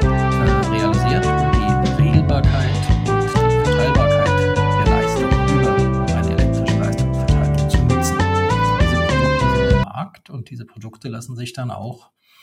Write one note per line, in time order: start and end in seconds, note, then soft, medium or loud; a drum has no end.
0.00 0.89 C2 loud
0.00 1.22 C3 medium
0.00 0.92 C4 medium
0.00 0.65 G4 medium
0.00 kick loud
0.00 closed hi-hat medium
0.00 shaker medium
0.18 shaker soft
0.32 1.29 G3 medium
0.32 closed hi-hat medium
0.32 shaker soft
0.47 kick medium
0.47 cross-stick medium
0.47 shaker soft
0.62 1.29 E4 medium
0.62 0.94 E4 medium
0.62 closed hi-hat medium
0.62 shaker medium
0.79 shaker medium
0.92 1.17 B1 medium
0.92 1.29 B3 soft
0.92 2.14 F#4 medium
0.92 closed hi-hat medium
0.92 shaker soft
1.09 shaker soft
1.22 1.48 D2 medium
1.22 3.64 D3 medium
1.22 closed hi-hat medium
1.22 shaker medium
1.38 shaker medium
1.53 3.34 F#4 medium
1.53 muted fingered electric bass stroke soft
1.53 kick loud
1.53 cross-stick medium
1.53 closed hi-hat medium
1.53 shaker medium
1.68 1.93 C2 medium
1.68 shaker medium
1.82 2.50 C4 medium
1.82 snare soft
1.99 2.11 D2 medium
1.99 high tom medium
2.13 2.38 F#1 loud
2.13 2.50 A3 medium
2.13 mid tom medium
2.29 floor tom medium
2.44 2.81 G1 loud
2.44 kick loud
2.44 crash medium
2.60 shaker medium
2.73 3.93 B3 medium
2.73 closed hi-hat soft
2.73 shaker medium
2.89 3.26 A1 medium
2.89 kick loud
2.89 cross-stick medium
2.89 shaker soft
3.06 3.37 G4 medium
3.06 closed hi-hat medium
3.06 shaker medium
3.21 shaker medium
3.34 3.59 B1 medium
3.34 4.55 D4 medium
3.34 3.66 A4 medium
3.34 cross-stick medium
3.34 closed hi-hat medium
3.34 shaker soft
3.50 shaker medium
3.65 3.90 D2 medium
3.65 4.92 D3 medium
3.65 3.98 B4 loud
3.65 closed hi-hat medium
3.65 shaker medium
3.79 shaker medium
3.94 4.20 G1 medium
3.94 4.92 B3 medium
3.94 4.27 D5 medium
3.94 kick medium
3.94 cross-stick medium
3.94 closed hi-hat medium
3.94 shaker medium
4.10 shaker medium
4.24 4.50 F#1 loud
4.24 4.92 F#3 medium
4.24 4.55 B4 medium
4.24 cross-stick medium
4.24 closed hi-hat medium
4.24 shaker medium
4.40 shaker soft
4.56 4.81 G1 medium
4.56 4.93 D4 medium
4.56 4.84 B4 medium
4.56 closed hi-hat soft
4.56 shaker medium
4.71 shaker medium
4.86 5.23 A1 loud
4.86 7.29 A2 medium
4.86 5.18 A4 medium
4.86 kick loud
4.86 closed hi-hat medium
4.86 shaker medium
5.02 shaker soft
5.16 6.38 C4 medium
5.16 6.38 G4 medium
5.16 closed hi-hat medium
5.16 shaker medium
5.31 5.68 C2 medium
5.31 kick medium
5.31 cross-stick medium
5.31 shaker soft
5.47 6.68 G3 medium
5.47 closed hi-hat medium
5.47 shaker medium
5.63 shaker medium
5.77 6.02 C2 medium
5.77 6.97 E4 medium
5.77 closed hi-hat soft
5.77 shaker soft
5.93 shaker soft
6.08 6.32 E2 medium
6.08 7.28 E3 medium
6.08 closed hi-hat medium
6.08 shaker medium
6.23 shaker medium
6.38 6.63 A1 medium
6.38 7.88 C4 medium
6.38 kick medium
6.38 cross-stick medium
6.38 closed hi-hat medium
6.38 shaker medium
6.53 shaker medium
6.68 6.93 A1 medium
6.68 8.23 G3 medium
6.68 cross-stick medium
6.68 closed hi-hat medium
6.68 shaker medium
6.83 shaker soft
6.98 7.23 C2 medium
6.98 7.35 E4 medium
6.98 closed hi-hat medium
6.98 shaker medium
7.13 shaker medium
7.28 7.65 D2 loud
7.28 9.41 D3 medium
7.28 kick loud
7.28 closed hi-hat medium
7.28 shaker medium
7.44 shaker soft
7.58 8.80 G4 medium
7.58 closed hi-hat medium
7.58 shaker soft
7.74 8.10 E2 medium
7.74 kick medium
7.74 cross-stick medium
7.74 shaker soft
7.89 9.10 C4 medium
7.89 8.21 G4 medium
7.89 closed hi-hat medium
7.89 shaker medium
8.05 shaker medium
8.19 8.44 F#2 loud
8.19 8.51 A4 medium
8.19 9.47 A4 medium
8.19 cross-stick medium
8.19 closed hi-hat medium
8.19 shaker medium
8.35 shaker medium
8.49 8.74 A1 medium
8.49 9.84 G3 medium
8.49 8.81 B4 loud
8.49 closed hi-hat medium
8.49 shaker medium
8.64 shaker medium
8.80 9.05 E2 medium
8.80 9.84 G4 medium
8.80 9.12 D5 loud
8.80 kick medium
8.80 cross-stick loud
8.80 closed hi-hat medium
8.80 shaker medium
8.94 shaker medium
9.09 9.35 D2 medium
9.09 9.84 C4 medium
9.09 9.42 C5 loud
9.09 cross-stick medium
9.09 closed hi-hat medium
9.09 shaker medium
9.24 shaker soft
9.39 9.65 C2 medium
9.39 9.71 C3 medium
9.39 9.84 B4 loud
9.39 closed hi-hat medium
9.39 shaker soft
9.55 shaker medium
9.71 9.84 C2 loud
9.71 9.84 C3 medium
9.71 kick loud
9.71 closed hi-hat medium
9.71 shaker medium